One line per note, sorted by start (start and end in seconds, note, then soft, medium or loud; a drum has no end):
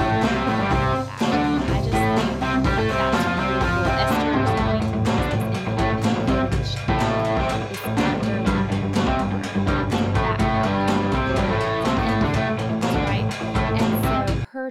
0.00 0.21 A1 loud
0.00 0.22 A2 medium
0.00 0.22 A3 loud
0.22 0.45 C2 loud
0.22 0.46 C3 loud
0.22 0.47 C4 medium
0.22 snare medium
0.22 clap medium
0.22 open hi-hat medium
0.46 0.58 A1 loud
0.46 0.59 A2 medium
0.46 0.59 A3 loud
0.46 open hi-hat medium
0.59 0.70 G1 medium
0.59 0.70 G2 medium
0.59 0.71 G3 loud
0.71 0.93 C2 loud
0.71 0.94 C3 loud
0.71 0.95 C4 loud
0.71 kick loud
0.71 open hi-hat medium
0.95 muted overdriven electric guitar stroke medium
0.95 muted picked electric bass stroke soft
0.95 open hi-hat medium
1.19 snare loud
1.19 clap medium
1.19 open hi-hat medium
1.32 1.55 D2 loud
1.32 1.55 D3 medium
1.32 1.56 D4 loud
1.44 open hi-hat medium
1.56 1.67 C2 medium
1.56 1.68 C3 medium
1.56 snare soft
1.68 1.91 C2 medium
1.68 1.88 C3 medium
1.68 kick loud
1.68 open hi-hat medium
1.92 2.14 A1 medium
1.92 2.16 A2 medium
1.92 2.17 A3 medium
1.92 kick medium
1.92 clap medium
1.92 open hi-hat medium
2.16 2.40 C2 medium
2.16 2.37 C3 medium
2.16 snare medium
2.16 clap medium
2.16 open hi-hat medium
2.40 2.53 C2 loud
2.40 2.52 C3 medium
2.40 2.53 C4 loud
2.40 open hi-hat medium
2.54 2.63 C2 medium
2.54 2.65 C3 medium
2.64 2.76 G2 medium
2.64 2.76 G3 loud
2.64 2.77 G4 loud
2.64 kick loud
2.64 open hi-hat medium
2.77 2.88 A2 medium
2.77 2.88 A3 medium
2.77 2.89 A4 medium
2.88 3.12 C2 loud
2.88 3.13 C3 loud
2.88 3.13 C4 medium
2.88 open hi-hat medium
3.12 3.25 F2 medium
3.12 3.23 F3 loud
3.12 3.25 F4 medium
3.12 snare loud
3.12 clap loud
3.12 open hi-hat medium
3.24 3.36 F2 medium
3.24 3.36 F3 loud
3.24 3.37 F4 loud
3.37 3.60 C2 medium
3.37 3.61 C3 medium
3.37 3.62 C4 medium
3.37 open hi-hat medium
3.61 3.84 F2 medium
3.61 3.85 F3 loud
3.61 3.86 F4 loud
3.61 kick loud
3.61 open hi-hat medium
3.84 4.08 C2 loud
3.84 4.09 C3 medium
3.84 4.10 C4 medium
3.84 kick medium
3.84 clap medium
3.84 open hi-hat medium
4.09 4.33 D2 loud
4.09 4.34 D3 loud
4.09 4.35 D4 loud
4.09 snare medium
4.09 clap loud
4.33 4.46 C2 loud
4.33 4.45 C3 medium
4.33 4.47 C4 medium
4.33 mid tom medium
4.45 4.57 A1 medium
4.45 4.56 A2 medium
4.45 4.58 A3 medium
4.45 floor tom medium
4.57 4.69 A1 loud
4.57 4.68 A2 loud
4.57 4.71 A3 loud
4.57 kick loud
4.57 ride medium
4.69 muted overdriven electric guitar stroke soft
4.69 muted picked electric bass stroke soft
4.81 4.94 A1 medium
4.81 4.92 A2 medium
4.81 ride medium
4.93 5.06 A1 medium
4.93 5.05 A2 medium
5.06 5.17 A1 medium
5.06 5.17 A2 medium
5.06 snare loud
5.06 clap medium
5.06 ride medium
5.18 5.30 D2 medium
5.18 5.29 D3 medium
5.18 5.31 D4 loud
5.18 kick loud
5.29 5.42 A1 medium
5.29 5.41 A2 medium
5.29 ride medium
5.42 5.54 A1 medium
5.42 5.54 A2 medium
5.54 muted overdriven electric guitar stroke medium
5.54 muted picked electric bass stroke soft
5.54 ride medium
5.67 5.78 A1 medium
5.67 5.77 A2 medium
5.78 5.89 A1 loud
5.78 5.90 A2 medium
5.78 5.91 A3 medium
5.78 kick medium
5.78 ride medium
5.90 6.02 A1 medium
5.90 6.03 A2 medium
6.03 6.15 A1 medium
6.03 6.16 A2 medium
6.03 snare loud
6.03 clap medium
6.03 ride medium
6.16 6.27 A1 medium
6.16 6.27 A2 medium
6.27 6.39 C2 loud
6.27 6.39 C3 medium
6.27 6.40 C4 medium
6.27 kick loud
6.27 ride medium
6.52 kick loud
6.52 ride medium
6.76 ride medium
6.88 7.33 A1 medium
6.88 7.37 A2 medium
6.88 7.37 A3 loud
6.88 kick loud
7.00 snare loud
7.00 clap medium
7.00 ride loud
7.24 ride medium
7.36 7.48 C2 loud
7.36 7.49 C3 medium
7.36 7.49 C4 medium
7.36 kick medium
7.36 snare soft
7.49 7.61 A1 medium
7.49 7.61 A2 medium
7.49 ride medium
7.61 muted picked electric bass stroke soft
7.61 muted overdriven electric guitar stroke medium
7.74 ride medium
7.85 7.98 A1 medium
7.85 7.96 A2 medium
7.97 8.09 D2 loud
7.97 8.09 D3 loud
7.97 8.10 D4 loud
7.97 snare medium
7.97 clap medium
7.97 ride medium
8.10 8.21 A1 medium
8.10 8.20 A2 medium
8.21 8.33 A1 medium
8.21 8.33 A2 medium
8.21 ride medium
8.34 8.46 A1 medium
8.34 8.46 A2 medium
8.45 8.58 G1 medium
8.45 8.57 G2 medium
8.45 8.58 G3 loud
8.45 kick loud
8.45 ride medium
8.59 muted overdriven electric guitar stroke soft
8.59 muted picked electric bass stroke soft
8.70 8.82 G1 medium
8.70 8.81 G2 medium
8.70 ride medium
8.82 8.94 G1 medium
8.82 8.94 G2 medium
8.94 9.06 G1 medium
8.94 9.07 G2 medium
8.94 snare loud
8.94 clap loud
8.94 ride medium
9.06 9.18 C2 medium
9.06 9.18 C3 loud
9.06 9.19 C4 loud
9.06 kick loud
9.19 9.31 G1 medium
9.19 9.30 G2 medium
9.19 ride medium
9.32 9.42 G1 medium
9.32 9.43 G2 medium
9.43 muted picked electric bass stroke soft
9.43 muted overdriven electric guitar stroke medium
9.43 ride medium
9.55 9.66 G1 medium
9.55 9.65 G2 medium
9.66 9.78 G1 medium
9.66 9.78 G2 medium
9.66 9.79 G3 medium
9.66 kick loud
9.66 ride medium
9.79 9.91 G1 medium
9.79 9.90 G2 medium
9.91 10.03 G1 medium
9.91 10.03 G2 medium
9.91 snare loud
9.91 clap medium
9.91 ride medium
10.04 10.14 G1 medium
10.04 10.16 G2 medium
10.14 10.27 A1 loud
10.14 10.27 A2 medium
10.14 10.27 A3 medium
10.14 kick loud
10.14 ride medium
10.39 10.62 A1 medium
10.39 10.63 A2 loud
10.39 10.64 A3 loud
10.39 kick loud
10.39 ride medium
10.63 11.10 G1 medium
10.63 11.11 G2 medium
10.63 11.12 G3 loud
10.63 ride medium
10.87 snare loud
10.87 clap loud
10.87 ride loud
11.12 11.35 C2 loud
11.12 11.36 C3 medium
11.12 11.37 C4 loud
11.12 kick loud
11.12 clap medium
11.12 ride medium
11.25 snare soft
11.36 11.49 G2 loud
11.36 11.49 G3 loud
11.36 kick loud
11.36 ride loud
11.49 11.83 A1 loud
11.49 11.85 A2 medium
11.49 11.86 A3 medium
11.60 ride medium
11.84 11.96 C2 loud
11.84 11.97 C3 medium
11.84 11.97 C4 medium
11.84 snare loud
11.84 clap medium
11.84 ride medium
11.97 12.20 A1 loud
11.97 12.21 A2 medium
11.97 12.22 A3 medium
11.97 kick loud
12.08 ride medium
12.21 12.33 D2 medium
12.21 12.34 D3 medium
12.21 12.35 D4 medium
12.21 kick loud
12.34 12.45 A1 medium
12.34 12.46 A2 loud
12.34 12.47 A3 loud
12.34 kick medium
12.34 ride medium
12.46 muted picked electric bass stroke soft
12.46 muted overdriven electric guitar stroke soft
12.58 12.69 A1 medium
12.58 12.69 A2 medium
12.58 ride medium
12.69 12.81 A1 medium
12.69 12.82 A2 medium
12.81 12.93 A1 medium
12.81 12.94 A2 medium
12.81 snare loud
12.81 clap medium
12.81 ride medium
12.94 13.06 D2 medium
12.94 13.06 D3 medium
12.94 13.07 D4 loud
12.94 kick medium
13.07 13.18 A1 medium
13.07 13.16 A2 medium
13.07 ride medium
13.18 13.30 A1 medium
13.18 13.29 A2 medium
13.30 muted overdriven electric guitar stroke medium
13.30 ride medium
13.41 13.54 A1 medium
13.41 13.54 A2 medium
13.55 13.67 A1 medium
13.55 13.66 A2 medium
13.55 13.68 A3 loud
13.55 kick loud
13.55 ride medium
13.67 13.79 A1 medium
13.67 13.78 A2 medium
13.79 13.91 A1 medium
13.79 13.91 A2 medium
13.79 snare medium
13.79 clap medium
13.79 ride medium
13.92 14.03 A1 medium
13.92 14.03 A2 medium
14.03 14.15 C2 loud
14.03 14.15 C3 medium
14.03 14.16 C4 loud
14.03 kick medium
14.03 ride medium
14.27 kick loud
14.27 ride medium